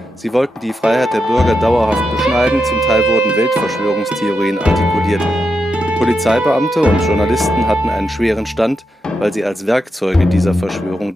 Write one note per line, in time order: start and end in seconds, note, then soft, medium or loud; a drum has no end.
0.28 darbuka tek soft
0.43 darbuka ka soft
0.56 darbuka tek medium
0.69 darbuka ka medium
0.83 2.01 A4 medium
0.83 1.92 A4 medium
0.83 darbuka tek medium
0.97 darbuka ka medium
1.11 darbuka tek medium
1.24 darbuka ka medium
1.37 3.08 D2 medium
1.37 darbuka dum loud
1.37 frame drum medium
1.91 2.21 B4 medium
1.91 2.53 B4 medium
1.91 darbuka tek medium
1.91 frame drum medium
2.19 3.17 D5 medium
2.19 2.49 D5 medium
2.47 3.29 C5 medium
2.47 3.58 C5 loud
3.29 3.62 C5 medium
3.56 4.11 B4 medium
3.56 3.81 B4 medium
3.56 darbuka tek medium
3.56 frame drum medium
3.79 4.10 C5 medium
4.09 4.64 B4 medium
4.09 4.60 B4 medium
4.61 5.16 A4 medium
4.61 5.70 B4 medium
4.65 6.36 F2 medium
4.65 5.26 A4 medium
4.65 frame drum medium
4.65 darbuka dum loud
5.18 5.75 G#4 medium
5.18 5.79 G#4 medium
5.18 darbuka tek medium
5.18 frame drum medium
5.73 6.30 A4 medium
5.73 5.81 A4 medium
5.73 darbuka ka soft
5.81 5.87 A4 soft
5.88 5.96 A4 medium
5.96 6.03 A4 soft
6.03 6.10 A4 medium
6.10 6.83 A4 soft
6.28 6.86 B4 medium
6.28 7.38 B4 medium
6.83 8.56 D2 medium
6.83 6.98 A4 medium
6.83 6.95 A4 medium
6.83 darbuka dum loud
6.83 frame drum medium
6.94 7.00 G#4 medium
6.98 8.49 A4 medium
6.98 8.45 A4 medium
7.40 darbuka tek medium
7.40 frame drum medium
9.04 darbuka tek medium
9.04 frame drum medium
10.14 10.57 F2 medium
10.14 frame drum medium
10.14 darbuka dum medium
10.69 darbuka tek medium
10.69 frame drum medium